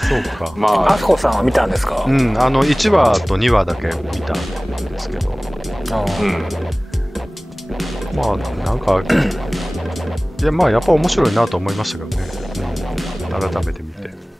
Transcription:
0.00 13.78 E3 medium
0.00 13.78 G3 medium
0.00 13.78 B3 medium
0.00 13.78 F#4 medium
0.00 5.19 B4 medium
0.00 kick loud
0.00 closed hi-hat medium
0.25 0.34 B1 medium
0.25 cross-stick medium
0.25 closed hi-hat medium
0.46 closed hi-hat medium
0.68 open hi-hat medium
0.79 1.20 E1 loud
0.89 snare loud
0.89 closed hi-hat medium
1.11 cross-stick medium
1.11 closed hi-hat medium
1.22 1.42 B1 loud
1.32 closed hi-hat medium
1.44 1.64 B1 loud
1.54 closed hi-hat medium
1.65 1.74 E1 loud
1.76 2.17 E1 loud
1.76 kick loud
1.76 closed hi-hat medium
1.97 closed hi-hat medium
2.19 2.82 E1 loud
2.19 closed hi-hat medium
2.40 open hi-hat medium
2.62 snare loud
2.62 closed hi-hat medium
2.84 3.04 E2 medium
2.84 closed hi-hat medium
2.95 cross-stick medium
3.05 3.25 E2 loud
3.05 closed hi-hat medium
3.16 cross-stick medium
3.27 kick medium
3.27 closed hi-hat medium
3.48 kick loud
3.48 closed hi-hat medium
3.70 3.79 B1 loud
3.70 cross-stick medium
3.70 closed hi-hat medium
3.81 4.01 D2 medium
3.91 closed hi-hat medium
4.03 4.44 D2 loud
4.13 open hi-hat medium
4.35 snare loud
4.35 closed hi-hat medium
4.46 4.66 E1 loud
4.56 cross-stick medium
4.56 closed hi-hat soft
4.67 4.87 B1 loud
4.78 closed hi-hat medium
4.89 5.19 E1 loud
4.99 closed hi-hat medium
5.21 5.63 E1 loud
5.21 12.10 E5 medium
5.21 kick loud
5.21 closed hi-hat medium
5.43 closed hi-hat medium
5.64 6.27 E1 loud
5.64 closed hi-hat medium
5.86 open hi-hat medium
6.07 snare loud
6.07 closed hi-hat medium
6.29 6.49 E2 loud
6.29 closed hi-hat soft
6.40 cross-stick medium
6.50 6.70 E2 loud
6.50 closed hi-hat medium
6.62 cross-stick medium
6.72 kick medium
6.72 closed hi-hat soft
6.94 kick loud
6.94 closed hi-hat medium
7.15 7.25 B1 medium
7.15 cross-stick medium
7.15 closed hi-hat medium
7.37 closed hi-hat medium
7.58 open hi-hat loud
7.70 8.11 E1 loud
7.80 snare loud
7.80 closed hi-hat medium
8.02 cross-stick medium
8.02 closed hi-hat soft
8.13 8.33 B1 loud
8.23 closed hi-hat medium
8.34 8.54 B1 loud
8.45 closed hi-hat soft
8.56 8.65 E1 loud
8.66 9.08 E1 loud
8.66 kick loud
8.66 closed hi-hat medium
8.88 closed hi-hat medium
9.09 9.54 E1 loud
9.09 closed hi-hat medium
9.31 open hi-hat loud
9.53 9.73 D#1 loud
9.53 snare loud
9.53 closed hi-hat medium
9.74 9.94 E2 loud
9.74 closed hi-hat soft
9.86 cross-stick medium
9.96 10.16 E2 medium
9.96 closed hi-hat medium
10.07 cross-stick medium
10.17 kick medium
10.17 closed hi-hat medium
10.39 kick loud
10.39 closed hi-hat medium
10.61 10.70 B1 loud
10.61 cross-stick medium
10.61 closed hi-hat medium
10.72 10.92 E1 loud
10.82 closed hi-hat medium
10.93 11.24 E1 loud
11.04 open hi-hat loud
11.25 snare loud
11.25 closed hi-hat medium
11.47 cross-stick medium
11.47 closed hi-hat medium
11.69 snare medium
11.69 closed hi-hat medium
11.90 closed hi-hat medium
12.12 12.53 E1 loud
12.12 13.78 B4 medium
12.12 kick loud
12.12 closed hi-hat medium
12.12 crash medium
12.12 ride medium
12.33 closed hi-hat medium
12.55 13.18 E1 loud
12.55 closed hi-hat medium
12.55 ride soft
12.76 open hi-hat loud
12.98 snare loud
12.98 closed hi-hat medium
12.98 ride medium
13.20 13.40 E2 loud
13.20 closed hi-hat medium
13.31 cross-stick medium
13.41 13.61 E2 medium
13.41 closed hi-hat medium
13.41 ride soft
13.52 cross-stick medium
13.63 kick medium
13.63 closed hi-hat medium

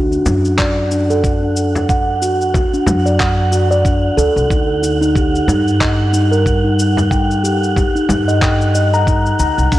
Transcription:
0.00 0.17 D2 medium
0.00 9.79 F#5 medium
0.12 0.24 D4 medium
0.12 shaker soft
0.26 2.61 F#2 loud
0.26 frame drum medium
0.26 shaker medium
0.45 shaker soft
0.59 0.77 D5 medium
0.59 kick loud
0.59 clap medium
0.59 shaker soft
0.91 1.08 D4 medium
0.91 shaker medium
1.10 1.41 A4 medium
1.10 shaker soft
1.24 kick loud
1.24 shaker soft
1.43 1.88 D4 medium
1.56 shaker medium
1.75 frame drum medium
1.75 shaker soft
1.89 2.07 F#5 medium
1.89 kick loud
1.89 shaker soft
2.22 2.40 F#4 medium
2.22 shaker medium
2.41 shaker soft
2.54 2.71 F#4 medium
2.54 kick loud
2.54 frame drum medium
2.54 shaker soft
2.74 3.04 D4 medium
2.74 shaker soft
2.87 4.08 F#2 medium
2.87 frame drum loud
2.87 shaker medium
3.06 3.19 D5 medium
3.06 shaker soft
3.20 3.37 F#5 medium
3.20 kick medium
3.20 clap medium
3.20 shaker soft
3.52 3.70 F#4 medium
3.52 shaker medium
3.71 3.84 D5 medium
3.71 shaker soft
3.85 3.96 D4 medium
3.85 kick loud
3.85 shaker soft
4.17 4.29 D2 loud
4.17 4.35 A4 loud
4.17 shaker medium
4.36 4.44 C2 medium
4.36 shaker soft
4.50 5.39 D2 medium
4.50 4.68 D#4 medium
4.50 kick loud
4.50 shaker soft
4.83 5.00 D#4 medium
4.83 shaker medium
5.01 5.14 D#4 medium
5.01 shaker soft
5.15 5.26 G4 medium
5.15 kick loud
5.15 shaker soft
5.34 5.46 D#4 medium
5.34 shaker soft
5.48 7.83 G2 loud
5.48 5.79 D#4 medium
5.48 frame drum loud
5.48 shaker medium
5.68 shaker soft
5.81 5.98 D#5 medium
5.81 kick loud
5.81 clap medium
5.81 shaker soft
6.13 6.30 D#4 medium
6.13 shaker medium
6.32 6.62 A#4 medium
6.32 shaker soft
6.46 kick loud
6.46 shaker soft
6.64 7.09 D#4 medium
6.79 shaker medium
6.97 frame drum medium
6.97 shaker soft
7.11 7.29 G5 medium
7.11 kick loud
7.11 shaker soft
7.31 shaker soft
7.44 7.61 G4 medium
7.44 shaker medium
7.63 shaker soft
7.76 7.93 G4 medium
7.76 kick loud
7.76 frame drum medium
7.76 shaker soft
7.95 8.26 D#4 medium
7.95 shaker soft
8.09 9.31 G2 loud
8.09 frame drum medium
8.09 shaker medium
8.28 8.41 D#5 medium
8.28 shaker soft
8.42 8.60 G5 medium
8.42 kick loud
8.42 clap medium
8.42 shaker soft
8.61 shaker soft
8.75 8.91 D#5 medium
8.75 shaker medium
8.93 9.06 A#5 loud
8.93 shaker soft
9.07 9.18 D#4 medium
9.07 kick loud
9.07 shaker soft
9.26 shaker soft
9.39 9.51 D2 medium
9.39 9.56 A#5 medium
9.39 shaker medium
9.58 9.66 C2 medium
9.58 shaker soft
9.72 9.79 D2 medium
9.72 9.79 D4 medium
9.72 kick loud
9.72 open hi-hat soft
9.72 shaker soft

